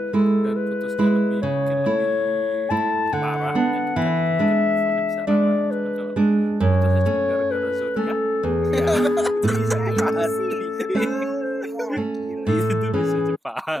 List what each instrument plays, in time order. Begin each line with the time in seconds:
Already playing: nylon-string guitar G#3 E4, clarinet B4
0.13 nylon-string guitar G#3 E4, clarinet A4
0.56 clarinet B4
0.99 nylon-string guitar G#3 E4
1.42 nylon-string guitar C#3, clarinet C#5
1.86 nylon-string guitar A3 E4
2.70 nylon-string guitar A3 E4, clarinet A5
3.13 nylon-string guitar D3, clarinet F#5
3.55 nylon-string guitar B3 D4
3.96 nylon-string guitar E3, clarinet E5
4.39 nylon-string guitar G#3 D4
5.27 nylon-string guitar G#3 D4, clarinet D5
5.71 clarinet B4
6.16 nylon-string guitar G#3 D4
6.60 nylon-string guitar F#2, clarinet C#5
7.06 nylon-string guitar A3 C#4
7.51 clarinet B4
7.96 nylon-string guitar A3 C#4, clarinet A4
8.43 nylon-string guitar E2, clarinet G#4
8.93 nylon-string guitar B3 D4
9.43 nylon-string guitar A2, clarinet A4
9.96 nylon-string guitar A3 C#4
10.95 nylon-string guitar A3 C#4
11.97 nylon-string guitar A3 C#4
12.47 nylon-string guitar A2, clarinet A4
12.92 nylon-string guitar E3 C#4, clarinet G#4